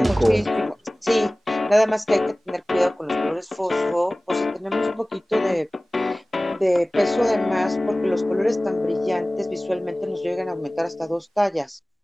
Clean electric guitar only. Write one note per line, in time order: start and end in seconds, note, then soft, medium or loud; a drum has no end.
0.05 muted clean electric guitar stroke soft
0.26 muted clean electric guitar stroke medium
0.46 0.66 D3 medium
0.46 0.66 A3 medium
0.46 0.66 C#4 medium
0.46 0.65 F#4 medium
0.67 muted clean electric guitar stroke soft
0.87 muted clean electric guitar stroke soft
1.07 1.27 D3 medium
1.07 1.27 A3 medium
1.07 1.27 C#4 medium
1.07 1.27 F#4 loud
1.28 muted clean electric guitar stroke soft
1.47 1.67 D3 medium
1.47 1.68 A3 medium
1.47 1.67 C#4 medium
1.47 1.67 F#4 medium
1.69 muted clean electric guitar stroke soft
1.89 muted clean electric guitar stroke soft
2.08 2.28 D3 medium
2.08 2.28 A3 medium
2.08 2.28 C#4 medium
2.08 2.27 F#4 medium
2.28 muted clean electric guitar stroke soft
2.48 muted clean electric guitar stroke soft
2.69 2.88 D3 medium
2.69 2.88 A3 medium
2.69 2.89 C#4 medium
2.69 2.89 F#4 medium
3.10 3.30 D3 medium
3.10 3.30 A3 medium
3.10 3.30 C#4 medium
3.10 3.30 F#4 medium
3.31 muted clean electric guitar stroke soft
3.51 muted clean electric guitar stroke soft
3.70 3.90 D3 medium
3.70 3.90 A3 medium
3.70 3.91 D4 medium
3.70 3.90 F4 medium
3.91 muted clean electric guitar stroke soft
4.11 muted clean electric guitar stroke soft
4.30 4.50 D3 medium
4.30 4.51 A3 medium
4.30 4.51 D4 medium
4.30 4.51 F4 medium
4.51 muted clean electric guitar stroke soft
4.72 4.91 D3 medium
4.72 4.91 A3 medium
4.72 4.91 D4 medium
4.72 4.92 F4 medium
4.92 muted clean electric guitar stroke soft
5.12 muted clean electric guitar stroke medium
5.33 5.52 G3 medium
5.33 5.52 B3 medium
5.33 5.51 D4 medium
5.33 5.51 F#4 medium
5.52 muted clean electric guitar stroke soft
5.74 muted clean electric guitar stroke soft
5.94 6.13 G3 medium
5.94 6.14 B3 medium
5.94 6.14 D4 medium
5.94 6.13 F#4 medium
6.14 muted clean electric guitar stroke soft
6.33 6.53 E3 medium
6.33 6.54 G3 medium
6.33 6.54 C#4 medium
6.33 6.54 E4 medium
6.54 muted clean electric guitar stroke soft
6.76 muted clean electric guitar stroke soft
6.94 11.11 D3 medium
6.94 11.13 A3 medium
6.94 11.13 C#4 medium
6.94 11.14 F#4 medium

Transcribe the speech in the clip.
muchísimo. Sí, nada más que hay que tener cuidado con los colores fosfo, por si tenemos un poquito de, de peso de más, porque los colores tan brillantes visualmente nos llegan a aumentar hasta dos tallas.